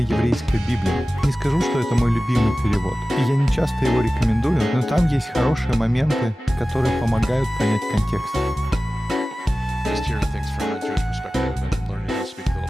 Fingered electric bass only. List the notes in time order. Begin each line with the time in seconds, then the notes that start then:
0.11 D#2
0.48 E1
1.08 F#1
1.24 G#1
1.99 A1
2.36 C#2
2.58 C#2
2.73 A1
3.48 B1
4.07 C#2
4.23 C#2
4.98 A1
5.36 C2
5.57 C2
5.73 A1
6.48 E1
7.07 F#1
7.23 G#1
7.98 A1
8.35 C#2
8.56 C#2
8.73 A1
9.47 B1
10.06 C#2
10.22 C#2
10.97 A1
11.34 C2
11.56 C2
11.72 A1
12.47 E1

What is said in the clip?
еврейская Библия». Не скажу, что это мой любимый перевод, и я не часто его рекомендую, но там есть хорошие моменты, которые помогают понять контекст. Just hearing things from a Jewish perspective and learning how to speak little